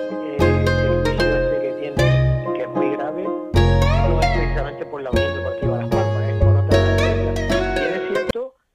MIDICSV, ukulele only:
0, 0, Header, 1, 2, 480
1, 0, Start_track
1, 0, Tempo, 789474
1, 235, Time_signature, 4, 2, 24, 8
1, 5051, End_track
2, 0, Start_track
2, 0, Title_t, "Ukulele"
2, 0, Program_c, 0, 24
2, 0, Note_on_c, 0, 68, 79
2, 0, Note_on_c, 0, 72, 73
2, 61, Note_off_c, 0, 68, 0
2, 62, Note_off_c, 0, 72, 0
2, 62, Note_on_c, 0, 72, 57
2, 69, Note_on_c, 0, 68, 48
2, 72, Note_on_c, 0, 63, 45
2, 232, Note_off_c, 0, 68, 0
2, 236, Note_off_c, 0, 63, 0
2, 236, Note_off_c, 0, 72, 0
2, 239, Note_on_c, 0, 68, 69
2, 244, Note_on_c, 0, 63, 90
2, 244, Note_on_c, 0, 65, 78
2, 250, Note_on_c, 0, 72, 86
2, 528, Note_off_c, 0, 72, 0
2, 535, Note_off_c, 0, 65, 0
2, 535, Note_on_c, 0, 72, 48
2, 539, Note_off_c, 0, 68, 0
2, 541, Note_off_c, 0, 63, 0
2, 542, Note_on_c, 0, 65, 48
2, 551, Note_on_c, 0, 63, 41
2, 711, Note_off_c, 0, 63, 0
2, 714, Note_off_c, 0, 65, 0
2, 714, Note_off_c, 0, 72, 0
2, 714, Note_on_c, 0, 68, 63
2, 718, Note_on_c, 0, 63, 71
2, 721, Note_on_c, 0, 65, 82
2, 721, Note_on_c, 0, 72, 76
2, 1191, Note_off_c, 0, 68, 0
2, 1194, Note_off_c, 0, 63, 0
2, 1194, Note_on_c, 0, 68, 59
2, 1199, Note_off_c, 0, 72, 0
2, 1200, Note_off_c, 0, 65, 0
2, 1202, Note_on_c, 0, 63, 60
2, 1203, Note_on_c, 0, 65, 60
2, 1207, Note_on_c, 0, 72, 67
2, 1485, Note_off_c, 0, 72, 0
2, 1492, Note_on_c, 0, 72, 53
2, 1494, Note_off_c, 0, 65, 0
2, 1497, Note_off_c, 0, 68, 0
2, 1498, Note_off_c, 0, 63, 0
2, 1501, Note_on_c, 0, 65, 50
2, 1505, Note_on_c, 0, 63, 44
2, 1668, Note_off_c, 0, 63, 0
2, 1672, Note_on_c, 0, 68, 83
2, 1674, Note_off_c, 0, 72, 0
2, 1675, Note_off_c, 0, 65, 0
2, 1675, Note_on_c, 0, 63, 85
2, 1682, Note_on_c, 0, 65, 85
2, 1682, Note_on_c, 0, 72, 87
2, 1967, Note_off_c, 0, 72, 0
2, 1974, Note_on_c, 0, 72, 56
2, 1976, Note_off_c, 0, 65, 0
2, 1976, Note_off_c, 0, 68, 0
2, 1978, Note_off_c, 0, 63, 0
2, 1983, Note_on_c, 0, 65, 47
2, 1986, Note_on_c, 0, 63, 47
2, 2152, Note_off_c, 0, 65, 0
2, 2155, Note_off_c, 0, 72, 0
2, 2156, Note_on_c, 0, 70, 78
2, 2157, Note_off_c, 0, 63, 0
2, 2159, Note_on_c, 0, 65, 80
2, 2162, Note_on_c, 0, 68, 78
2, 2164, Note_on_c, 0, 73, 76
2, 2450, Note_off_c, 0, 73, 0
2, 2457, Note_on_c, 0, 73, 62
2, 2458, Note_off_c, 0, 68, 0
2, 2458, Note_off_c, 0, 70, 0
2, 2460, Note_off_c, 0, 65, 0
2, 2465, Note_on_c, 0, 68, 47
2, 2471, Note_on_c, 0, 65, 46
2, 2633, Note_off_c, 0, 65, 0
2, 2637, Note_off_c, 0, 73, 0
2, 2639, Note_off_c, 0, 68, 0
2, 2639, Note_on_c, 0, 70, 64
2, 2640, Note_on_c, 0, 65, 69
2, 2646, Note_on_c, 0, 68, 74
2, 2646, Note_on_c, 0, 73, 75
2, 3110, Note_off_c, 0, 65, 0
2, 3110, Note_off_c, 0, 70, 0
2, 3113, Note_off_c, 0, 68, 0
2, 3113, Note_on_c, 0, 70, 61
2, 3117, Note_on_c, 0, 65, 62
2, 3119, Note_off_c, 0, 73, 0
2, 3120, Note_on_c, 0, 68, 63
2, 3121, Note_on_c, 0, 73, 63
2, 3409, Note_off_c, 0, 73, 0
2, 3415, Note_off_c, 0, 68, 0
2, 3416, Note_on_c, 0, 73, 57
2, 3417, Note_off_c, 0, 70, 0
2, 3419, Note_off_c, 0, 65, 0
2, 3422, Note_on_c, 0, 68, 53
2, 3429, Note_on_c, 0, 65, 47
2, 3589, Note_off_c, 0, 65, 0
2, 3590, Note_off_c, 0, 68, 0
2, 3593, Note_on_c, 0, 70, 76
2, 3596, Note_on_c, 0, 65, 81
2, 3597, Note_off_c, 0, 73, 0
2, 3597, Note_on_c, 0, 68, 89
2, 3603, Note_on_c, 0, 73, 89
2, 3886, Note_off_c, 0, 73, 0
2, 3892, Note_off_c, 0, 68, 0
2, 3893, Note_on_c, 0, 73, 57
2, 3897, Note_off_c, 0, 65, 0
2, 3897, Note_off_c, 0, 70, 0
2, 3900, Note_on_c, 0, 68, 43
2, 3904, Note_on_c, 0, 65, 43
2, 4075, Note_off_c, 0, 73, 0
2, 4077, Note_on_c, 0, 70, 70
2, 4078, Note_off_c, 0, 68, 0
2, 4080, Note_off_c, 0, 65, 0
2, 4081, Note_on_c, 0, 66, 82
2, 4083, Note_on_c, 0, 64, 84
2, 4087, Note_on_c, 0, 73, 89
2, 4369, Note_off_c, 0, 73, 0
2, 4373, Note_off_c, 0, 70, 0
2, 4374, Note_off_c, 0, 64, 0
2, 4376, Note_on_c, 0, 73, 51
2, 4379, Note_off_c, 0, 66, 0
2, 4382, Note_on_c, 0, 64, 49
2, 4387, Note_on_c, 0, 66, 44
2, 4548, Note_off_c, 0, 64, 0
2, 4550, Note_off_c, 0, 66, 0
2, 4550, Note_off_c, 0, 73, 0
2, 4553, Note_on_c, 0, 70, 70
2, 4555, Note_on_c, 0, 64, 77
2, 4557, Note_on_c, 0, 66, 64
2, 4557, Note_on_c, 0, 73, 69
2, 5030, Note_off_c, 0, 70, 0
2, 5032, Note_off_c, 0, 66, 0
2, 5035, Note_off_c, 0, 73, 0
2, 5036, Note_off_c, 0, 64, 0
2, 5051, End_track
0, 0, End_of_file